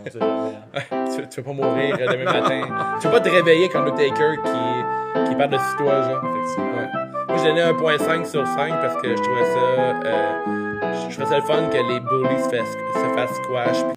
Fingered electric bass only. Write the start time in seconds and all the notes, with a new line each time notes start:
2.68 A1
3.39 C2
3.75 E2
4.09 A1
4.80 C2
5.16 E2
5.51 C2
6.22 E2
6.57 G2
6.93 C2
7.64 E2
8.00 G2
8.35 E2
9.06 G#2
9.41 B1
9.76 E2
10.46 G#2
10.82 B1
11.17 A1
11.88 C2
12.24 E2
12.60 A1
13.30 C2
13.65 E2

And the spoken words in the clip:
on sait jamais. hein. Tu, tu veux pas mourir demain matin. Tu veux pas te réveiller quand Undertaker qui, qui parle de toi, genre. Effectivement. Ouais. Moi, j'ai donné un point 5 sur 5 parce que je trouvais ça. euh, je trouvais ça le fun que les bullies se fassent, se fassent squash puis